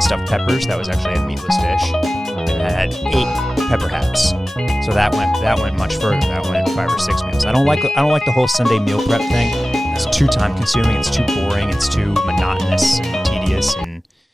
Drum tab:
CC |--------------|--------------|x-------------|--------------|
RD |--------------|--------------|--------------|--------------|
HH |x-x-x-x-x-x-x-|x-x-x-x-x-x-x-|--x-x-x-x-x-x-|x-x-x-x-x-x-x-|
SD |----o---------|--o-o-------o-|----o-----o---|----o---o-o-o-|
BD |o-------o-o---|o-------o-o---|o-------o-o---|o-------o-o---|

CC |--------------|--------------|x-------------|--------------|
RD |--------------|--------------|--x-x-x-x-x-x-|x-x-x-x-x-x-x-|
HH |x-x-x-x-x-x-x-|--------------|--------------|--------------|
SD |----o---------|--------o-oooo|--o-o---o-o---|----o-o-------|
BD |o-------o-o---|--------------|o-------o-o---|o-------o-o---|

CC |--------------|
RD |x-x-x-x-x-x-x-|
HH |--------------|
SD |----o-o-o-o---|
BD |o-------o-o---|